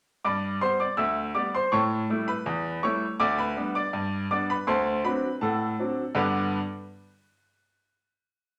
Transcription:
0.25 G2 D5 B5 D6
0.61 G3 B3 G4 C5 C6
0.80 D5 D6
0.97 D2 E5 E6
1.35 G3 B3 G4 D5 D6
1.55 C5 C6
1.72 A2 C#5 A5 C#6
2.10 G3 A3 E4
2.28 B4 B5
2.46 E2
2.83 G3 A3 E4 C#5 C#6
3.20 D2 D5 D6
3.38 B4 B5
3.57 G3 B3 D4
3.75 D5 D6
3.93 G2
4.31 G3 B3 D4 D5 D6
4.50 B4 B5
4.67 D2 C5 A5 C6
5.05 F#3 C4 D4 B4 B5
5.41 A2 A4 F#5 A5
5.79 F#3 C4 D4
6.15 G2 D3 B3 D4 G4 B4 B5

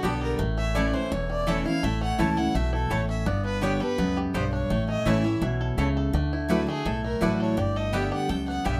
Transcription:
Already playing: G4 A4
0.03 B1 D3 G3 B3 G4 A4 D5 G5
0.21 A4 A#4
0.39 A1 A2 A3
0.58 C#4 E5
0.75 E3 A3 C#4 E4 C#5 D5 A5
0.93 E3 C#4 E4 C5
1.11 E1 E2 E4 C#5
1.30 C#4 D5
1.47 E3 A3 C#4 E4 A4 C#5 E5 A5
1.66 C#4 E4 F5
1.83 A1 A2 A3 E5
2.01 C#4 F#5
2.18 C#2 E3 A3 C#4 E4 C#5 A5
2.37 C#4 E4 A4 F#5
2.55 B1 B2 A3 E5
2.73 E4 A4
2.90 A1 A2 A3 E4 A4 C#5 A5
3.09 C#4 E5
3.26 G1 G2 B3 D5
3.45 D4 B4
3.61 D3 G3 B3 G4 C#5 D5 G5
3.80 B3 G4 A4 B4
3.98 C#2 F#2 B3
4.17 G4
4.34 B1 G2 B3 G4 A4 C5 D5 G5
4.53 D4 C#5
4.70 A1 A2 A3
4.89 C#4 D#5
5.05 A1 E3 A3 C#4 E4 C#5 E5 A5
5.24 C#4 E4
5.42 B1 B2 E4
5.61 A4
5.77 C#2 C#3 A3 E4 C#5 A5
5.97 A4
6.13 D2 D3 A3
6.33 E4
6.49 F#3 A3 E4 F#4 A4 B4 D5 F#5
6.67 A3 E4 F#4 G#4
6.85 B1 A2 E4 A4
7.04 A3 A#4
7.21 A1 F#3 A3 D4 E4 F#4 B4 D5 F#5
7.40 A4 C#5
7.57 G1 G2 G4 D5
7.76 A4 D#5
7.93 D3 G3 B3 G4 D5 E5 G5
8.12 G4 F#5
8.29 C#2 F#2 A4 G5
8.48 B3 F#5
8.65 B1 G2 B3 G4 D5 E5 G5

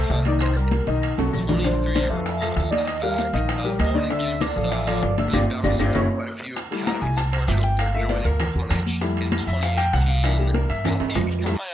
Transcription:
Already playing: A3 A4 C5 E5
0.09 C2, high bongo, low bongo, high conga, maracas
0.25 D#3 D#4 D5 D#5, high conga, high timbale, maracas
0.40 C5, high bongo, high conga, high timbale, claves, maracas
0.56 G3 G4 A#4, high conga, maracas
0.71 high bongo, high conga, high timbale, maracas
0.87 B1 D#3 D#4 D#5, high bongo, high conga, high timbale, maracas
1.02 high conga, high timbale, claves, maracas
1.18 B1 F#3 F#4 A4, high conga, high timbale, maracas
1.33 A#1, low bongo, claves, maracas
1.49 D3 D4 D5, low bongo, low conga, low timbale, maracas
1.64 D3 D4 C5 D5, high bongo, high conga, high timbale, maracas
1.80 high conga
1.95 D3 D4 D5, high bongo, high conga, high timbale, claves, maracas
2.09 F2 F3 F4 A4 E5, high conga, maracas
2.26 high bongo, high conga, high timbale, maracas
2.41 F3 F4 A4, high conga, high timbale, claves, maracas
2.56 D#2, high bongo, low bongo, high conga, maracas
2.71 D#3 D#4 D5 D#5, high conga, high timbale, maracas
2.86 D#5, high bongo, high conga, high timbale, claves, maracas
3.02 G3 G4 A#4 F5, high conga
3.18 high bongo, high conga, high timbale, maracas
3.33 A#1 D#3 D#4 D#5, high bongo, high conga, high timbale, maracas
3.48 high bongo, high conga, high timbale, claves, maracas
3.64 G3 G4 A#4, high bongo, high conga, maracas
3.79 D2 D#5, high bongo, low bongo, high conga, high timbale, claves, maracas
3.94 D3 D4 D5, high bongo, high conga, maracas
4.10 D3 D4 D5 E5, high bongo, high timbale, maracas
4.26 E5, high conga
4.40 D3 D4 D5, high bongo, high conga, high timbale, claves, maracas
4.56 A1 F3 F4 A4, high conga, maracas
4.72 E5, high bongo, high conga, high timbale, maracas
4.87 F3 F4 A4 D5, high conga, high timbale, claves
5.02 G1, high bongo, low bongo, high conga, low timbale, maracas
5.18 D3 D4 D5 E5, high conga, high timbale, maracas
5.33 G1 D4 F4 G4 D5, low bongo, high conga, high timbale, claves, maracas
5.63 G1 D4 F4 G4 D5, low bongo, high conga, high timbale, claves, maracas
5.79 G1 D4 F4 G4 D5, low bongo, high conga, high timbale, claves, maracas
5.95 F#1 C#4 E4 F#4 C#5, low bongo, high conga, high timbale, claves, maracas
6.56 high bongo, high conga, high timbale, maracas
6.71 G3 A3 E4, high conga, high timbale, maracas
6.87 A#5, high bongo, high conga, high timbale, claves, maracas
7.02 C2 G#5, high conga, maracas
7.17 A5, high bongo, high conga, high timbale, maracas
7.32 C5, high conga, high timbale, claves, maracas
7.48 G1 E5, high bongo, low bongo, high conga, high timbale, low timbale, maracas
7.64 G5, maracas
7.79 F5, high bongo, high conga, high timbale, claves, maracas
7.94 A3 A#3 F4 E5, high bongo, high conga, maracas
8.09 D5, high bongo, high conga, high timbale, maracas
8.24 D2 A#4, high timbale, maracas
8.40 high bongo, high conga, low conga, high timbale, claves, maracas
8.55 E2, high bongo, high conga, low conga, maracas
8.70 F2, high bongo, low bongo, high conga, high timbale, claves, maracas
8.86 high bongo, high conga, maracas
9.01 G3 A3 E4, high bongo, high conga, high timbale, maracas
9.16 high conga, high timbale, maracas
9.32 high bongo, high conga, high timbale, claves, maracas
9.47 F2 E5, maracas
9.62 F5, high bongo, high conga, high timbale, maracas
9.77 G5, high conga, high timbale, claves, maracas
9.93 C2 F#5, high bongo, low bongo, high conga, high timbale, maracas
10.08 F5, maracas
10.23 E3 A#3 D4 E5, high bongo, high conga, high timbale, claves, maracas
10.39 G4, high bongo, high conga, maracas
10.54 A#4, high bongo, high conga, high timbale, maracas
10.69 G2 E5, high timbale, maracas
10.84 E3 A#3 D4, high bongo, high conga, low conga, high timbale, claves, maracas
11.00 G2, high bongo, high conga, high timbale, maracas
11.15 F2, high bongo, low bongo, high conga, low timbale, claves, maracas
11.31 high bongo, low timbale, maracas
11.45 G3 A3 E4 E5, high bongo, high conga, high timbale, maracas

